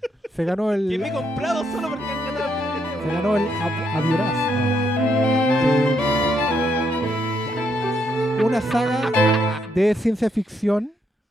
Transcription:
0.98 1.45 A2 soft
0.98 2.00 C4 soft
0.98 1.26 E5 soft
1.24 1.50 G5 medium
1.48 1.97 A3 soft
1.48 1.86 A5 soft
1.87 1.92 C6 medium
1.98 2.48 D2 soft
1.98 2.48 D4 soft
1.98 3.01 D5 medium
1.98 2.36 B5 medium
2.37 2.49 A5 medium
2.48 2.99 F2 soft
2.48 2.98 D4 soft
2.48 2.61 G5 medium
2.60 2.83 A5 medium
2.84 2.92 B5 medium
2.98 3.50 E2 medium
2.98 3.48 E4 soft
2.98 3.50 B4 medium
3.09 3.17 G#5 medium
3.35 3.47 A5 medium
3.48 3.97 G#2 medium
3.48 4.01 E4 medium
3.48 4.01 G#4 medium
3.48 3.62 B5 medium
3.60 3.87 G#5 medium
3.85 4.00 A5 medium
3.98 4.47 B2 medium
3.98 4.50 D4 medium
3.98 4.99 B4 medium
3.98 4.12 B5 loud
4.11 4.36 A5 medium
4.36 4.49 A5 medium
4.48 4.97 G#2 medium
4.48 5.01 B3 medium
4.48 4.98 G#5 medium
4.97 5.47 A2 medium
4.97 5.98 C4 medium
4.97 6.00 C5 medium
4.97 5.25 E5 medium
5.24 5.51 G5 loud
5.47 5.97 C3 medium
5.47 5.85 A5 medium
5.86 5.91 C6 medium
5.98 6.48 D2 medium
5.98 6.52 F4 medium
5.98 6.50 D5 medium
5.98 6.36 B5 loud
6.38 6.52 A5 medium
6.48 7.02 E2 medium
6.48 7.02 E4 medium
6.48 7.05 B4 medium
6.48 6.89 G#5 medium
6.91 7.01 B5 medium
7.01 7.53 A2 medium
7.01 7.49 E4 soft
7.01 8.88 A4 medium
7.01 7.58 B5 medium
7.53 8.06 B2 medium
7.53 7.64 E4 medium
7.53 8.62 A5 medium
7.82 7.90 G4 medium
8.07 8.59 C3 medium
8.07 8.50 A4 medium
8.49 8.62 C5 medium
8.61 9.13 B2 medium
8.61 9.04 B4 medium
9.03 9.15 A4 medium
9.14 9.43 A2 medium
9.14 9.43 E4 medium
9.14 9.43 C5 medium
9.14 9.43 A5 loud

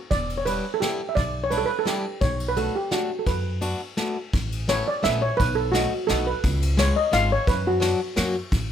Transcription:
0.11 0.57 E1 medium
0.11 0.39 D5 medium
0.11 kick medium
0.11 ride soft
0.30 ride soft
0.38 0.46 C#5 medium
0.46 0.65 G3 soft
0.46 0.65 B3 soft
0.46 0.65 D4 soft
0.46 0.65 E4 soft
0.46 0.74 B4 medium
0.46 ride soft
0.74 0.82 A4 medium
0.80 1.00 G3 soft
0.80 1.01 B3 soft
0.80 1.01 D4 soft
0.80 1.01 E4 soft
0.80 1.11 G4 medium
0.80 snare medium
0.80 ride soft
1.09 1.16 E5 medium
1.15 1.62 B1 medium
1.15 1.44 D5 medium
1.15 kick medium
1.15 ride soft
1.44 1.52 C#5 medium
1.51 1.70 G3 soft
1.51 1.70 B3 soft
1.51 1.70 D4 soft
1.51 1.70 E4 soft
1.51 1.58 B4 medium
1.51 ride soft
1.58 1.65 A4 medium
1.66 1.79 B4 medium
1.79 1.87 A4 medium
1.86 2.05 G3 medium
1.86 2.05 B3 medium
1.86 2.05 D4 soft
1.86 2.05 E4 soft
1.86 2.23 G4 medium
1.86 snare soft
1.86 ride soft
2.21 2.67 B1 medium
2.21 2.49 C#5 medium
2.21 kick medium
2.21 ride soft
2.40 ride soft
2.48 2.56 B4 medium
2.57 2.75 A3 soft
2.57 2.75 B3 soft
2.57 2.75 D4 soft
2.57 2.75 F#4 medium
2.57 2.76 A4 medium
2.57 ride soft
2.76 2.92 G4 medium
2.91 3.10 A3 medium
2.91 3.10 B3 soft
2.91 3.10 D4 medium
2.91 3.19 F#4 medium
2.91 3.10 F#4 medium
2.91 snare medium
2.91 ride soft
3.19 3.27 A4 soft
3.26 3.73 F#2 medium
3.26 3.94 B4 medium
3.26 kick medium
3.26 ride soft
3.61 3.80 A3 soft
3.61 3.80 B3 soft
3.61 3.80 D4 soft
3.61 3.81 F#4 soft
3.61 ride soft
3.97 4.16 A3 medium
3.97 4.16 B3 soft
3.97 4.16 D4 soft
3.97 4.17 F#4 medium
3.97 snare soft
3.97 ride soft
4.33 4.80 A1 medium
4.33 kick medium
4.33 ride soft
4.52 ride soft
4.68 4.87 A3 medium
4.68 4.87 B3 soft
4.68 4.87 C#4 soft
4.68 4.87 E4 medium
4.68 4.88 C#5 medium
4.68 snare medium
4.68 ride soft
4.88 5.05 D5 medium
5.03 5.28 A#1 medium
5.03 5.22 A3 medium
5.03 5.22 B3 soft
5.03 5.22 C#4 soft
5.03 5.22 E4 medium
5.03 5.21 E5 medium
5.03 snare medium
5.03 ride soft
5.22 5.38 C#5 medium
5.37 5.85 B1 loud
5.37 5.57 B4 medium
5.37 kick medium
5.37 ride soft
5.55 5.73 A4 medium
5.72 5.92 A3 medium
5.72 5.92 B3 soft
5.72 5.92 D#4 medium
5.72 6.09 F#4 medium
5.72 5.92 F#4 medium
5.72 snare medium
5.72 ride medium
6.07 6.32 B1 medium
6.07 6.27 A3 medium
6.07 6.27 B3 soft
6.07 6.27 D#4 medium
6.07 6.27 F#4 medium
6.07 6.27 A4 medium
6.07 snare medium
6.07 ride soft
6.27 6.42 B4 medium
6.44 6.89 C#2 loud
6.44 kick medium
6.44 ride soft
6.62 ride soft
6.77 6.96 G#3 medium
6.77 6.96 B3 soft
6.77 6.96 C#4 soft
6.77 6.96 F4 medium
6.77 6.97 C#5 medium
6.77 snare medium
6.77 ride medium
6.96 7.13 D#5 medium
7.12 7.35 G#1 medium
7.12 7.30 G#3 medium
7.12 7.31 B3 medium
7.12 7.31 C#4 soft
7.12 7.31 F4 medium
7.12 7.32 F5 loud
7.12 snare soft
7.12 ride soft
7.32 7.48 C#5 medium
7.47 7.93 F#2 loud
7.47 7.66 B4 medium
7.47 kick medium
7.47 ride soft
7.67 8.32 F#4 medium
7.80 7.99 F#3 medium
7.80 7.99 B3 soft
7.80 7.99 D4 medium
7.80 7.99 F#4 soft
7.80 snare medium
7.80 ride soft
8.16 8.40 F#2 medium
8.16 8.35 F#3 medium
8.16 8.35 A#3 medium
8.16 8.35 C#4 soft
8.16 8.35 F#4 medium
8.16 snare soft
8.16 ride soft
8.52 8.72 A1 medium
8.52 kick medium
8.52 ride soft

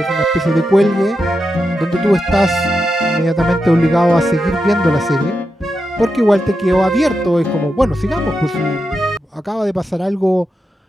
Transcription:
0.08 1.00 C5 medium
0.08 0.42 C5 medium
0.08 0.46 E5 loud
0.44 0.63 G3 medium
0.44 0.63 A#3 soft
0.44 0.63 C4 soft
0.44 0.63 E4 soft
0.44 0.79 A#4 medium
0.44 0.82 D5 medium
0.80 1.00 G3 medium
0.80 1.00 A#3 medium
0.80 1.00 C4 soft
0.80 1.00 E4 medium
0.80 1.16 G4 medium
0.80 1.19 C5 medium
1.18 1.67 F2 medium
1.18 1.37 F4 medium
1.18 1.38 A#4 loud
1.18 1.97 C#5 medium
1.39 1.55 D#5 medium
1.39 1.57 F#5 medium
1.54 1.73 F3 medium
1.54 1.73 A#3 soft
1.54 1.73 C#4 soft
1.54 1.73 F4 soft
1.54 1.73 C#5 medium
1.54 1.75 F5 medium
1.75 1.92 C5 soft
1.75 1.93 D#5 medium
1.92 2.10 F3 medium
1.92 2.10 A#3 medium
1.92 2.10 C#4 medium
1.92 2.10 F4 medium
1.92 2.09 C#5 medium
1.92 2.11 F5 medium
2.12 2.28 F5 medium
2.12 2.30 G#5 medium
2.27 2.76 F2 medium
2.27 3.39 C5 medium
2.27 3.17 A5 loud
2.31 3.17 F5 medium
2.64 2.83 A3 medium
2.64 2.83 C4 soft
2.64 2.83 D#4 soft
2.64 2.83 F4 medium
3.00 3.20 A3 medium
3.00 3.19 C4 medium
3.00 3.19 D#4 medium
3.00 3.19 F4 medium
3.38 3.86 A#1 medium
3.38 3.55 F4 medium
3.38 4.87 A#4 loud
3.38 3.57 A#4 loud
3.61 3.76 D#5 medium
3.61 3.77 F#5 medium
3.74 3.93 A#3 medium
3.74 3.93 C4 soft
3.74 3.93 C#4 soft
3.74 3.93 F4 medium
3.74 3.93 C#5 soft
3.74 3.95 F5 medium
3.96 4.11 C5 medium
3.96 4.13 D#5 medium
4.09 4.29 A#3 medium
4.09 4.29 C4 medium
4.09 4.29 C#4 medium
4.09 4.29 F4 medium
4.15 4.31 A#4 medium
4.15 4.32 C#5 medium
4.34 4.49 G#4 medium
4.34 4.50 C5 medium
4.48 4.97 F2 medium
4.48 5.20 F4 medium
4.48 5.20 A#4 loud
4.83 5.03 A#3 medium
4.83 5.03 C4 soft
4.83 5.03 C#4 soft
4.83 5.03 F4 medium
4.83 5.42 F4 medium
5.21 5.41 A#3 medium
5.21 5.41 C4 medium
5.21 5.41 C#4 medium
5.21 5.41 F4 medium
5.60 6.09 C#2 medium
5.60 7.78 F4 medium
5.60 5.76 C#5 loud
5.75 5.98 F5 medium
5.75 5.79 F#5 medium
5.96 6.16 G#3 soft
5.96 6.16 C4 soft
5.96 6.16 C#4 soft
5.96 6.16 F4 soft
5.96 6.32 D#5 medium
6.34 6.53 G#3 medium
6.34 6.53 C4 medium
6.34 6.53 C#4 soft
6.34 6.53 F4 medium
6.34 6.72 C#5 medium
6.70 7.19 C#2 medium
6.70 7.22 C5 loud
7.08 7.27 G#3 soft
7.08 7.26 C4 soft
7.08 7.27 C#4 soft
7.08 7.27 F4 medium
7.44 7.63 G#3 medium
7.44 7.63 C4 medium
7.44 7.63 C#4 medium
7.44 7.63 F4 medium
7.80 8.29 G#1 medium
7.80 8.93 F#4 medium
8.07 8.32 D#5 medium
8.16 8.36 G#3 medium
8.16 8.36 C#4 medium
8.16 8.36 D#4 soft
8.16 8.37 F#4 medium
8.31 8.56 F#5 medium
8.54 8.73 G#3 medium
8.54 8.74 C#4 medium
8.54 8.74 D#4 soft
8.54 8.74 F#4 medium
8.54 8.93 F5 medium
8.91 9.17 G#1 medium
8.91 9.17 G#4 medium
8.91 9.17 D#5 loud

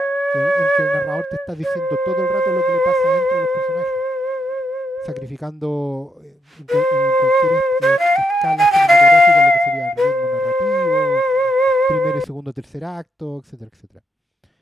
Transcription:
0.00 1.42 C#5 medium
1.63 1.77 C#5 soft
1.76 5.18 C5 medium
6.69 7.78 C5 medium
7.82 7.98 C#5 medium
7.99 8.17 F5 medium
8.16 8.32 G5 medium
8.30 8.46 G#5 medium
8.45 8.57 G5 medium
8.58 8.72 G#5 medium
8.72 8.88 G5 medium
8.88 9.91 F5 medium
9.97 12.24 C5 medium

